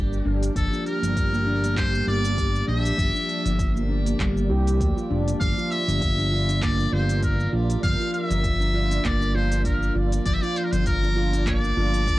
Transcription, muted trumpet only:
0.57 A4
0.87 A#4
1.77 C5
2.08 D5
2.68 E5
5.40 F5
5.71 E5
6.62 D5
6.92 C5
7.23 A#4
7.83 F5
8.13 E5
9.05 D5
9.35 C5
9.65 A#4
10.26 D5
10.34 E5
10.42 D5
10.57 C5
10.64 A#4
10.72 C5
10.86 A#4
11.47 D5

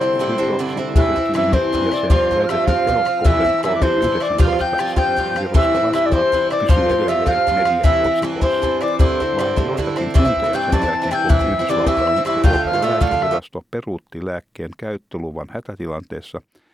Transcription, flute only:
Already playing: C5
0.96 E5
1.35 E5
1.54 C5
1.93 D5
2.10 C5
2.50 E5
2.66 F5
3.25 E5
3.64 E5
3.82 C5
4.22 D5
4.40 F5
4.60 G5
4.96 G5
5.55 E5
5.93 E5
6.06 D5
6.12 C5
6.51 D5
6.69 C5
7.08 E5
7.27 F5
7.84 E5
8.42 C5
8.81 D5
8.98 C5
10.15 E5
10.55 G5
10.73 A5
11.11 G5
11.29 E5
11.70 D5
11.87 E5
12.27 E5
12.44 G5
12.64 F5
12.84 E5
13.02 F5
13.23 E5

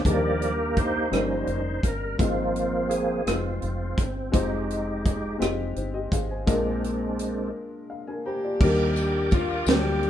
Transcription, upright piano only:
0.05 D#3 G3 A#3 D4 D#4 G#4
0.13 A#4
1.10 G2 G3 A#3 C#4 D#4 A#4
2.19 G#2 G#3 C4 D#4 F4 C5
3.26 G#3 C4 D#4 F4 B4
3.34 C5
4.32 G#3 C4 D#4 F4 C5
5.38 G#3 C4 D#4 F4 G4
5.76 D#4 C5
5.94 G4 D#5
6.13 G#4 F5
6.31 C5 G#5
6.46 A#2 G#3 A#3 D4 F4 A#4
7.90 F5
8.07 D4 A#4 G#5
8.26 C5 A#5
8.44 F4 D5
8.61 D#3 G3 A#3 D4 G4 A#4
9.68 F#3 A#3 D4 G4 C5
9.74 G3

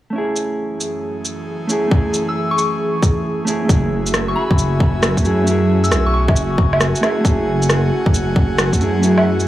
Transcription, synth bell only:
2.29 E6
2.51 C#6
2.58 C#6
4.28 C#6
4.36 B5
5.84 E6
6.06 C#6
6.14 C#6

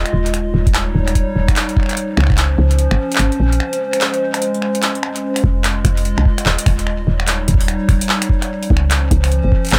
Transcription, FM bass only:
0.13 D#1
0.54 D#1
0.95 D#1
1.36 D#1
2.17 C#2
2.58 C#2
2.91 G#1
3.19 G#1
3.40 A#1
5.44 F1
5.85 F1
6.18 C2
6.46 D#1
6.66 D#1
7.07 D#1
7.48 D#1
7.89 D#1
8.70 C#2
9.11 C#2
9.44 G#1
9.72 G#1

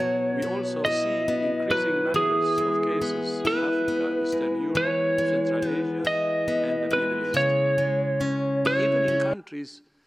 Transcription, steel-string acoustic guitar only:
Already playing: B2 B3 E4
0.00 F#3
0.42 B3
0.86 E4
1.28 B3
1.71 F#3
2.14 E3
2.58 G#3
3.02 B3
3.45 E4
3.88 B3
4.32 G#3
4.75 E3
5.18 G#3
5.62 B3
6.05 E4
6.48 B3
6.91 G#3
7.34 C#3
7.78 G#3
8.21 C#4
8.65 E4
9.08 C#4

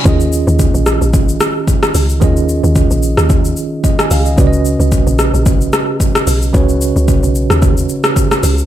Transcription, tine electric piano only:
Already playing: G#5
0.04 D#3 C#4 F4 G#4
0.08 D#5
2.20 D#3 C#4 F4 G#4
2.24 D#5
3.84 D#5
3.99 G#5
4.11 F5
4.26 D#5
4.36 C#3 C#4 F#4 B4
4.40 D5
4.47 D#5
6.53 C#3 C#4 F#4 B4
6.57 C#5

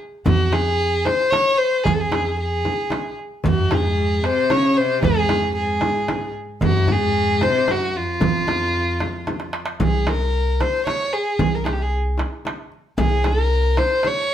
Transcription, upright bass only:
0.26 F2
1.86 F2
3.45 F2
5.04 F2
6.62 F2
8.21 F2
9.80 C2
11.39 C2
12.98 C2

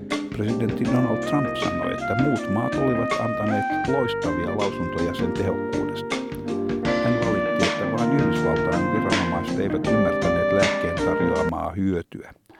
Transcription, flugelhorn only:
0.88 D5
1.26 D#5
2.01 F5
2.38 D5
2.76 D#5
3.51 G5
3.88 A#4
4.26 C5
4.48 D5
4.64 C5
5.23 A#4
6.87 D5
7.25 D5
7.95 C5
8.00 A#4
8.75 C5
9.87 D5
10.25 D5
10.99 A#4

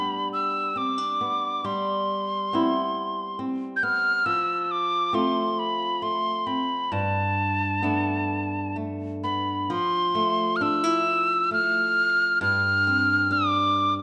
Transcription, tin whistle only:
Already playing: B5
0.33 E6
0.77 D6
1.66 C6
3.76 G6
3.83 F6
4.26 E6
4.64 E6
4.71 D6
5.14 C6
5.59 B5
6.03 C6
6.47 B5
6.92 A5
9.24 B5
9.72 C6
10.56 F6
10.62 E6
11.53 F6
12.42 F6
13.32 D6

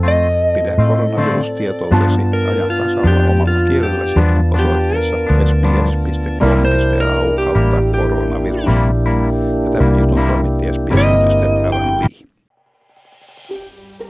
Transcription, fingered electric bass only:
Already playing: F2
0.78 A2
1.91 G2
3.04 F2
4.16 E2
5.30 D2
6.42 C2
7.55 A1
8.68 A#1
9.80 C2
10.93 G1
12.04 A1

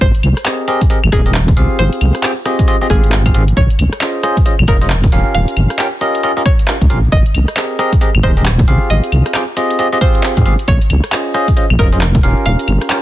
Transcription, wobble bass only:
0.01 G#1
0.23 C2
1.04 G#1
1.12 D#1
1.57 C2
1.79 G#1
2.01 C2
2.90 G#1
3.35 G#1
3.57 A#1
3.79 C#2
4.59 A#1
4.68 F1
5.12 D#1
5.35 D#1
5.57 G1
6.81 C#2
6.90 A#1
7.12 G#1
7.35 C2
8.15 G#1
8.23 D#1
8.68 C2
8.90 G#1
9.12 C2
10.37 G#2
10.46 G#1
10.68 A#1
10.90 C#2
11.70 A#1
11.79 F1
12.23 D#1
12.46 D#1
12.68 G1

